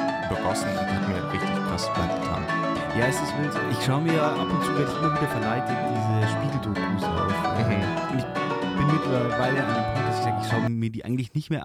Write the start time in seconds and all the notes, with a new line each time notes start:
Already playing: C#4 E4
0.07 E1 E2 G4 E5 A5
0.22 E4 E5 G5
0.34 E3 A3 C#4 E4 C#5 F#5 A5
0.49 C#4 E4 G4 C#5 F5
0.61 G1 G2 G3 D5 G5
0.75 B3 D5 F#5
0.87 D3 G3 B3 D4 G4 B4 D5 E5 G5
1.01 G3 B3 G4 B4 D#5
1.14 D2 D3 D4 B4 D5
1.28 E4 G4
1.41 D3 G3 B3 D4 G4 B4 D5 G5
1.55 G3 B4 D5
1.67 A1 A2 A3 A4 C#5
1.82 C#4 C#5 E5
1.94 E3 A3 C#4 E4 C#5 F#5 A5
2.09 A3 C#4 E4 B4 D#5
2.21 E1 E2 E4 C#5 E5
2.36 F#4 G4 A4
2.48 E3 A3 C#4 E4 A4 C#5 A5
2.63 A3 C#4 E4 C#5 E5
2.75 D2 D3 A3 D5 F#5
2.89 D4 F#5 A5
3.01 D3 A3 D4 F#4 D5 F#5 A5 B5
3.16 D4 F#4 E5 G#5
3.28 G1 A2 D4 F#5 A5
3.43 D4 B4 D5
3.55 A1 D3 A3 D4 F#4 D5 A5
3.70 D4 F#4
3.82 B1 B2 B3
3.97 B3
4.08 D3 B3 D4 F#4 C#5 D5 F#5
4.23 B3 D4 F#4 A#4
4.34 F#1 F#2 A3 F#4 B4
4.41 B3
4.49 D4 A4 C#5
4.60 D3 B3 D4 F#4 B4 D5 F#5
4.76 D4 F#4 B4 D#5
4.88 D2 D3 G3 A4 D5
4.95 A3
5.02 D4 D5 F#5
5.15 D3 A3 D4 F#4 D5 F#5 A5
5.30 D4 F#4 E5 G5
5.42 A1 A2 A3 D5 F#5
5.57 D4
5.68 D3 A3 D4 F#4 D5 A5
5.83 D4 F#4
5.95 A1 A2 A3
6.10 E4
6.21 E3 A3 C#4 E4 C#5 A5
6.37 G4
6.48 E1 G2 C#4
6.64 E4
6.75 F#2 A3 E4 C#5 A5
6.91 E4
7.02 E1 E2 G#3 G#4 B4
7.16 E4 B4 D5
7.28 E3 G#3 B3 E4 B4 E5 G#5
7.43 B3 E4 D5 F#5
7.55 B1 B2 E4 E5 G#5
7.70 E4 G#4 B4
7.81 E3 G#3 B3 E4 B4 E5 G#5
7.97 B3 E4 E5 G#5
8.09 B1 B2 B3
8.24 D4
8.35 D3 B3 D4 F#4 C#5 D5 F#5
8.49 D4 F#4 A#4
8.62 F#1 F#2 B3 F#4 B4
8.76 D4 A4 C#5
8.88 D3 B3 D4 F#4 B4 D5 F#5
9.02 D4 F#4 B4 D#5
9.14 D2 D3 D4 A4 D5
9.30 D4 D5 F#5
9.41 D3 A3 D4 F#4 D5 F#5 A5
9.56 D4 F#4 E5 G5
9.68 A1 A2 G3 D5 F#5
9.75 A3
9.84 D4
9.95 D3 A3 D4 F#4 D5 A5
10.10 D4 F#4
10.22 A1 A2 C#4
10.38 E4
10.49 E3 A3 C#4 E4 C#5 A5
10.64 E4